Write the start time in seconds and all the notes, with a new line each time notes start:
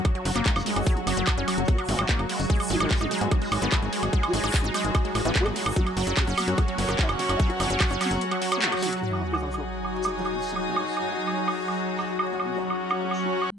Already playing: F#3 C#4 D#4 F#4 G#4 F#5 G#5 C#6 D#6
0.05 kick, closed hi-hat, high woodblock
0.15 F#3, closed hi-hat
0.25 F#1 F#3, open hi-hat
0.36 F#1 A#3, clap, closed hi-hat, high woodblock
0.46 G#3, kick, clap, closed hi-hat
0.56 F#1, closed hi-hat, high woodblock
0.66 G#3, open hi-hat
0.76 F#1, closed hi-hat, high woodblock
0.87 F#3, kick, closed hi-hat
0.97 closed hi-hat
1.07 F#1 F#3, open hi-hat, high woodblock
1.17 F#1 F#3, closed hi-hat
1.27 F#3, kick, clap, closed hi-hat, high woodblock
1.38 F#1 C#4, closed hi-hat
1.48 F#3, open hi-hat, high woodblock
1.58 F#1, closed hi-hat
1.68 kick, closed hi-hat
1.78 F#3, closed hi-hat, high woodblock
1.89 G#1 F3, open hi-hat
1.99 G#1 F#3, closed hi-hat, high woodblock
2.09 A#3, kick, clap, closed hi-hat
2.19 F#1, closed hi-hat, high woodblock
2.29 G#3, open hi-hat
2.40 F#1, closed hi-hat
2.50 G#3 D#4, kick, closed hi-hat
2.60 closed hi-hat, high woodblock
2.65 D#6
2.70 G#1 G#3 G#4 G#5, open hi-hat
2.80 G#1 G#3, closed hi-hat, high woodblock
2.91 G#3, kick, clap, closed hi-hat
3.01 G#1 D#4, closed hi-hat, high woodblock
3.11 G#3, open hi-hat
3.21 G#2, closed hi-hat
3.31 B3, kick, closed hi-hat, high woodblock
3.42 G#3, closed hi-hat
3.52 G#1 G#3 B3, open hi-hat, high woodblock
3.62 G#1 B3, clap, closed hi-hat
3.72 A3, kick, clap, closed hi-hat, high woodblock
3.82 G#1, closed hi-hat
3.93 G#3, open hi-hat
4.03 G#1, closed hi-hat, high woodblock
4.13 G#3, kick, closed hi-hat
4.23 closed hi-hat, high woodblock
4.33 G#1 G#3 D#4, open hi-hat
4.44 G#1 G#3 D#4, closed hi-hat, high woodblock
4.54 G#3, kick, clap, closed hi-hat
4.64 G#1 D#4, closed hi-hat
4.74 G#3, open hi-hat, high woodblock
4.84 G#1, closed hi-hat
4.95 kick, closed hi-hat, high woodblock
5.05 G#3, closed hi-hat
5.15 A1 G#3, open hi-hat, high woodblock
5.25 A1 B3, closed hi-hat
5.36 A3, kick, clap, closed hi-hat
5.46 G#1, closed hi-hat, high woodblock
5.56 G#3, open hi-hat
5.66 G#1, closed hi-hat, high woodblock
5.76 F#3 C#4, kick, closed hi-hat
5.87 closed hi-hat, high woodblock
5.97 F#1 F#3 F#4 C#6, open hi-hat
6.02 F#5
6.07 F#1 F#3, closed hi-hat
6.17 F#3, kick, clap, closed hi-hat, high woodblock
6.27 F#1 C#4, closed hi-hat
6.38 F#3, open hi-hat, high woodblock
6.48 F#2, closed hi-hat
6.58 kick, closed hi-hat, high woodblock
6.68 F#3, closed hi-hat
6.78 F#1 F#3, open hi-hat
6.89 F#1 A#3, clap, closed hi-hat, high woodblock
6.99 G#3, kick, clap, closed hi-hat
7.09 F#1, closed hi-hat, high woodblock
7.19 F#3, open hi-hat
7.29 F#1, closed hi-hat, high woodblock
7.40 F#3, kick, closed hi-hat
7.50 closed hi-hat
7.60 F#1 F#3, open hi-hat, high woodblock
7.70 F#1 F#3, closed hi-hat
7.80 F#3, kick, clap, closed hi-hat, high woodblock
7.91 F#1 C#4, closed hi-hat
8.01 F#3, clap, open hi-hat, high woodblock
8.11 F#1, closed hi-hat
8.21 closed hi-hat
8.31 F#3, closed hi-hat, high woodblock
8.42 F#3, open hi-hat
8.52 F#3, closed hi-hat, high woodblock
8.62 F#3, clap, closed hi-hat
8.72 closed hi-hat, high woodblock
8.82 F#3, open hi-hat
8.93 closed hi-hat
9.03 F#3 D#4 F#4, sub drop
9.10 D#6, high woodblock
9.15 G#5
9.23 G#4
9.34 high woodblock
9.54 high woodblock
9.85 high woodblock
10.05 high woodblock
10.25 high woodblock
10.56 high woodblock
10.76 high woodblock
10.97 high woodblock
11.27 high woodblock
11.48 high woodblock
11.68 high woodblock
11.99 high woodblock
12.19 high woodblock
12.29 C#4, riser
12.35 F#5
12.40 F#4, high woodblock
12.70 high woodblock
12.80 C#6
12.91 high woodblock
13.11 high woodblock
13.42 high woodblock